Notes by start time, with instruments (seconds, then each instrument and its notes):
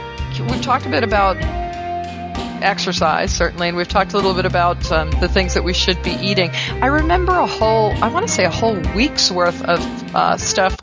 Already playing: tonewheel organ E3 G3 A#3 D5, clean electric guitar A#4
0.18 upright bass C3, ride
0.48 upright bass G2, clean electric guitar C3 E3 A#3 D4, snare, ride
0.80 ride
0.84 clean electric guitar G4
1.11 upright bass G2, kick, ride
1.16 clean electric guitar D#4
1.41 upright bass F2, clean electric guitar F3 A3 D#4 G4, tonewheel organ A3 C4 D#4 G4, kick, ride
1.45 clean electric guitar F4
1.73 clean electric guitar F4, ride
2.04 snare, ride
2.34 upright bass F3, clean electric guitar F3 A3 D#4 G4, snare, ride
2.66 ride
2.97 upright bass F2, ride
3.27 upright bass F2, kick, ride
3.58 ride
3.89 upright bass F3, ride
4.19 upright bass C2, clean electric guitar F3 A3 D#4 G4, snare, ride
4.50 ride
4.81 upright bass D2, clean electric guitar C5, kick, snare, ride
5.12 upright bass C2, clean electric guitar C3 E3 A#3 D4, tonewheel organ E3 A#3 C4 G4, kick, ride
5.16 clean electric guitar G5
5.43 clean electric guitar C5, ride
5.74 ride
5.78 clean electric guitar A#4
6.05 upright bass C3, clean electric guitar C3 E3 A#3 D4, snare, ride
6.09 clean electric guitar D#5
6.36 clean electric guitar A#4, ride
6.67 upright bass C2, clean electric guitar G4, ride
6.98 upright bass C2, clean electric guitar C5, kick, ride
7.30 clean electric guitar G4, ride
7.60 upright bass C3, clean electric guitar D#4, ride
7.91 upright bass G2, clean electric guitar C3 E3 A#3 D4 A#4, snare
8.22 clean electric guitar D#4, high tom
8.37 mid tom
8.53 upright bass G2, mid tom
8.58 clean electric guitar C4
8.68 floor tom
8.84 upright bass F2, tonewheel organ D#3 A3 C4 G4, clean electric guitar F3 A3 D#4 G4, kick, ride
8.88 clean electric guitar C4
9.16 ride
9.46 snare, ride
9.76 upright bass F3, clean electric guitar F3 A3 D#4 G4, snare, ride
10.08 ride
10.39 upright bass F2, clean electric guitar A4, ride
10.70 upright bass F2, clean electric guitar G4, kick, ride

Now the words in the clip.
we've talked a bit about exercise certainly, and we've talked a little bit about um, the things that we should be eating. I remember a whole, I want to say a whole week's worth of uh, stuff